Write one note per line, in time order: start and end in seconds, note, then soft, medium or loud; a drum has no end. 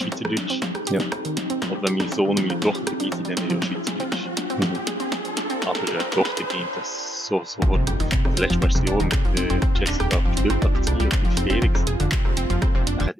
0.00 0.11 C4 loud
0.00 3.58 C4 medium
0.00 3.58 D#4 medium
0.00 1.60 G4 medium
0.00 riser medium
0.12 0.18 C4 medium
0.12 kick loud
0.12 closed hi-hat soft
0.25 0.33 F1 medium
0.25 0.34 F3 medium
0.25 cross-stick medium
0.37 0.45 F1 medium
0.37 0.47 D4 medium
0.37 snare soft
0.37 closed hi-hat loud
0.50 0.58 F1 medium
0.50 0.59 C4 loud
0.50 closed hi-hat soft
0.62 0.72 F4 loud
0.62 kick loud
0.62 snare medium
0.62 closed hi-hat soft
0.75 0.83 D#1 medium
0.75 0.80 G4 medium
0.75 cross-stick soft
0.75 closed hi-hat soft
0.87 0.95 D#1 medium
0.87 0.97 G4 loud
0.87 closed hi-hat loud
1.00 1.08 D#1 medium
1.00 1.05 D4 medium
1.00 snare soft
1.00 closed hi-hat soft
1.12 1.18 C4 medium
1.12 kick loud
1.12 cross-stick medium
1.12 closed hi-hat soft
1.25 1.34 D#3 loud
1.25 closed hi-hat soft
1.37 1.45 F1 loud
1.37 1.43 F3 medium
1.37 snare medium
1.37 closed hi-hat loud
1.50 1.58 F1 medium
1.50 1.59 C4 loud
1.50 closed hi-hat soft
1.62 1.72 F4 medium
1.62 7.58 F4 medium
1.62 kick loud
1.62 cross-stick soft
1.62 snare medium
1.62 closed hi-hat soft
1.75 1.83 D#1 medium
1.75 1.80 G4 medium
1.87 1.95 D#1 loud
1.87 1.97 G4 loud
1.87 closed hi-hat loud
2.00 2.08 D#1 medium
2.00 2.05 D4 medium
2.00 cross-stick medium
2.00 snare medium
2.00 closed hi-hat soft
2.12 2.18 C4 medium
2.12 kick loud
2.12 closed hi-hat soft
2.25 2.33 G1 medium
2.25 2.34 D#3 loud
2.37 2.45 G1 medium
2.37 2.43 F3 medium
2.37 snare medium
2.37 closed hi-hat loud
2.50 2.58 G1 medium
2.50 2.59 F3 loud
2.50 cross-stick soft
2.50 closed hi-hat soft
2.62 2.74 F3 medium
2.62 kick loud
2.62 snare medium
2.62 closed hi-hat soft
2.75 2.83 C2 medium
2.75 2.80 G4 medium
2.75 closed hi-hat soft
2.87 2.95 C2 loud
2.87 2.97 G4 loud
2.87 cross-stick medium
2.87 closed hi-hat loud
3.00 3.08 C2 medium
3.00 3.05 D4 medium
3.00 closed hi-hat soft
3.12 3.22 F3 loud
3.12 kick loud
3.12 closed hi-hat soft
3.25 3.33 F1 medium
3.25 3.34 G3 loud
3.25 closed hi-hat soft
3.37 3.47 C4 loud
3.37 cross-stick soft
3.37 snare medium
3.37 closed hi-hat loud
3.50 3.55 F3 loud
3.50 closed hi-hat soft
3.62 3.68 F3 medium
3.62 7.58 A#3 medium
3.62 7.58 D4 medium
3.62 kick loud
3.62 snare medium
3.62 closed hi-hat soft
3.75 3.80 G#4 medium
3.87 3.95 F1 loud
3.87 3.97 G#4 medium
3.87 snare medium
3.87 closed hi-hat loud
4.00 4.08 F1 medium
4.00 4.11 C4 loud
4.00 closed hi-hat soft
4.12 4.18 C4 medium
4.12 kick loud
4.12 snare medium
4.12 closed hi-hat soft
4.25 4.34 F3 medium
4.37 4.47 D4 medium
4.37 snare medium
4.37 closed hi-hat loud
4.50 4.58 F1 medium
4.50 4.59 C4 loud
4.50 closed hi-hat soft
4.62 4.68 F3 medium
4.62 kick loud
4.62 snare medium
4.62 closed hi-hat soft
4.75 4.80 G#4 medium
4.75 closed hi-hat soft
4.87 4.97 G#4 loud
4.87 snare medium
4.87 closed hi-hat loud
5.00 5.11 C4 loud
5.00 closed hi-hat soft
5.12 5.18 C4 medium
5.12 kick loud
5.12 snare medium
5.12 closed hi-hat soft
5.25 5.34 F3 medium
5.25 closed hi-hat soft
5.37 5.47 D4 medium
5.37 snare medium
5.37 closed hi-hat loud
5.50 5.59 C4 loud
5.50 closed hi-hat soft
5.62 5.68 F3 medium
5.62 kick loud
5.62 snare medium
5.62 closed hi-hat soft
5.75 5.80 G#4 medium
5.75 snare medium
5.87 5.97 G#4 loud
5.87 snare medium
5.87 closed hi-hat loud
6.00 6.10 C4 loud
6.00 snare medium
6.00 closed hi-hat soft
6.12 6.18 F3 medium
6.12 kick loud
6.12 snare loud
6.12 closed hi-hat soft
6.25 6.30 G#4 medium
6.25 snare medium
6.37 6.47 G#4 loud
6.37 snare loud
6.37 closed hi-hat loud
6.50 6.58 G1 medium
6.50 6.60 C4 loud
6.50 snare medium
6.50 closed hi-hat soft
7.62 7.72 F3 medium
7.62 11.58 C4 medium
7.62 11.58 D#4 medium
7.62 7.72 F4 medium
7.62 9.60 G4 medium
7.62 kick loud
7.62 closed hi-hat soft
7.62 impact medium
7.75 7.83 F1 medium
7.75 7.84 C3 loud
7.75 7.84 C4 medium
7.87 7.95 F1 loud
7.87 7.93 G4 medium
7.87 7.93 G5 medium
7.87 cross-stick soft
7.87 closed hi-hat loud
8.00 8.08 F1 medium
8.00 8.09 D#3 medium
8.00 8.09 D#4 medium
8.00 closed hi-hat soft
8.12 8.22 C3 medium
8.12 8.22 C4 medium
8.12 kick loud
8.12 clap loud
8.12 closed hi-hat soft
8.25 8.33 F1 medium
8.25 8.34 C3 loud
8.25 8.34 C4 medium
8.25 cross-stick medium
8.37 8.45 F1 loud
8.37 8.43 C4 medium
8.37 8.43 C5 medium
8.37 closed hi-hat loud
8.50 8.58 F1 medium
8.50 8.59 F3 medium
8.50 8.59 F4 medium
8.50 closed hi-hat soft
8.62 8.72 C4 medium
8.62 8.72 C5 medium
8.62 kick loud
8.62 closed hi-hat medium
8.75 8.83 D#1 medium
8.75 8.84 C3 loud
8.75 8.84 C4 medium
8.75 cross-stick soft
8.87 8.95 D#1 loud
8.87 8.97 D4 medium
8.87 8.97 D5 medium
8.87 closed hi-hat loud
9.00 9.08 D#1 medium
9.00 9.09 D#3 medium
9.00 9.09 D#4 medium
9.00 closed hi-hat soft
9.12 9.22 C3 medium
9.12 9.22 C4 medium
9.12 kick loud
9.12 cross-stick medium
9.12 clap loud
9.12 closed hi-hat soft
9.25 9.33 F1 medium
9.25 9.36 F3 medium
9.25 9.36 F4 medium
9.25 closed hi-hat soft
9.37 9.45 F1 loud
9.37 9.43 C4 medium
9.37 9.43 C5 medium
9.37 closed hi-hat loud
9.50 9.58 F1 loud
9.50 9.59 C4 medium
9.50 9.59 C5 medium
9.50 closed hi-hat soft
9.62 9.72 C4 medium
9.62 13.08 F4 medium
9.62 9.72 C5 medium
9.62 kick loud
9.62 cross-stick soft
9.62 closed hi-hat soft
9.75 9.83 D#1 medium
9.75 9.81 F4 medium
9.75 9.81 F5 medium
9.87 9.95 D#1 loud
9.87 9.97 D4 medium
9.87 9.97 D5 medium
9.87 clap medium
9.87 closed hi-hat loud
10.00 10.08 D#1 medium
10.00 10.09 G4 medium
10.00 10.09 G5 medium
10.00 cross-stick medium
10.00 closed hi-hat soft
10.12 10.22 C3 medium
10.12 10.22 C4 medium
10.12 kick loud
10.12 clap loud
10.12 closed hi-hat soft
10.25 10.33 G1 medium
10.25 10.36 F3 medium
10.25 10.36 F4 medium
10.37 10.45 G1 loud
10.37 10.43 C4 medium
10.37 10.43 C5 medium
10.37 closed hi-hat loud
10.50 10.58 G1 loud
10.50 10.59 C4 medium
10.50 10.59 C5 medium
10.50 cross-stick soft
10.50 closed hi-hat soft
10.62 10.74 D4 medium
10.62 10.74 D5 medium
10.62 kick loud
10.62 closed hi-hat soft
10.75 10.83 C2 medium
10.75 10.84 G3 medium
10.75 10.84 G4 medium
10.87 10.95 C2 loud
10.87 10.93 D4 medium
10.87 10.93 D5 medium
10.87 cross-stick medium
10.87 closed hi-hat loud
11.00 11.08 C2 medium
11.00 11.05 G3 loud
11.00 11.05 G4 medium
11.00 closed hi-hat soft
11.12 11.22 C3 medium
11.12 11.22 C4 medium
11.12 kick loud
11.12 clap loud
11.12 closed hi-hat soft
11.25 11.33 F1 medium
11.25 11.36 F3 medium
11.25 11.36 F4 medium
11.25 closed hi-hat soft
11.37 11.45 F1 loud
11.37 11.43 C4 medium
11.37 11.43 C5 medium
11.37 cross-stick soft
11.37 closed hi-hat loud
11.50 11.58 F1 medium
11.50 11.59 C4 medium
11.50 11.59 C5 medium
11.50 closed hi-hat soft
11.62 11.72 F3 medium
11.62 13.08 A#3 medium
11.62 13.08 D4 medium
11.62 11.72 F4 medium
11.62 kick loud
11.62 closed hi-hat soft
11.75 11.83 F1 medium
11.75 11.84 C3 loud
11.75 11.84 C4 medium
11.75 cross-stick medium
11.87 11.95 F1 loud
11.87 11.93 G#4 medium
11.87 11.93 G#5 soft
11.87 closed hi-hat loud
12.00 12.07 F1 loud
12.00 12.09 D3 medium
12.00 12.09 D4 medium
12.00 closed hi-hat soft
12.12 12.22 C3 medium
12.12 12.22 C4 medium
12.12 kick loud
12.12 clap loud
12.12 closed hi-hat soft
12.25 12.33 F1 medium
12.25 12.34 C3 loud
12.25 12.34 C4 medium
12.25 cross-stick medium
12.37 12.45 F1 loud
12.37 12.43 C4 medium
12.37 12.43 C5 medium
12.37 closed hi-hat loud
12.50 12.57 F1 loud
12.50 12.59 F3 medium
12.50 12.59 F4 medium
12.50 closed hi-hat soft
12.62 12.72 C4 medium
12.62 12.72 C5 medium
12.62 kick loud
12.62 cross-stick medium
12.62 closed hi-hat soft
12.75 12.83 F1 medium
12.75 12.84 C3 loud
12.75 12.84 C4 medium
12.87 12.95 F1 loud
12.87 12.97 D4 medium
12.87 12.97 D5 medium
12.87 closed hi-hat loud
13.00 13.08 F1 loud
13.00 13.08 D3 medium
13.00 13.08 D4 medium
13.00 closed hi-hat soft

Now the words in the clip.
Schweizerdeutsch. Ja. Oder wenn mein Sohn und meine Tochter dabei sind, dann rede ich auch Schweizerdeutsch. Mhm. Aber äh, die Tochter nimmt das so sofort auf. Also letztes Mal war sie auch mit äh, Jessica auf dem Spielplatz gewesen, oder in der Ferien gewesen. Dann hat